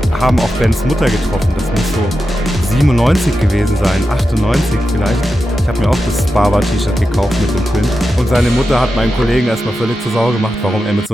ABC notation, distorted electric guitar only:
X:1
M:4/4
L:1/16
Q:1/4=173
K:Fdor
V:1 name="Distorted electric guitar"
z6 [A,Fe] z8 z | z6 [A,Fe] z4 [A,Fe] z3 [A,Fe] | z6 [B,Fd] z8 z | z6 [B,Fd] z4 [B,Fd] z4 |
z6 [B,Fd] z8 z | z6 [B,Fd] z4 [B,Fd] z4 | [A,Fe]16- | [A,Fe]16 |]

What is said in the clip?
Haben auch Bens Mutter getroffen. Das muss so 97 gewesen sein, 98 vielleicht. Ich habe mir auch das Bava-T-Shirt gekauft mit dem Print. Und seine Mutter hat meinen Kollegen erstmal völlig zur Sau gemacht, warum er mit so